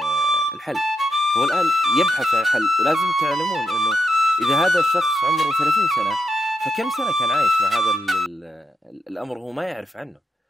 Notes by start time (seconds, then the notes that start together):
0.02 D6
0.75 A5
0.99 C#6
1.11 D6
1.49 F#6
1.53 E6
1.84 D6
2.08 F#6
2.21 E6 F#6
2.44 F#6
2.58 F#6
2.62 E6
2.94 C#6
3.31 B5
3.55 A5
3.67 D6 E6
3.92 F#6
4.04 E6 F#6
4.41 D6 E6
4.64 F#6
4.78 E6
5.01 D6
5.12 C#6 D6
5.38 C#6
5.51 E6
5.88 C#6 E6
6.11 B5
6.24 B5
6.28 A5
6.60 A5
6.83 C#6
6.94 D6 E6
7.34 E6
7.71 E6
7.76 D6
8.08 E6 F#6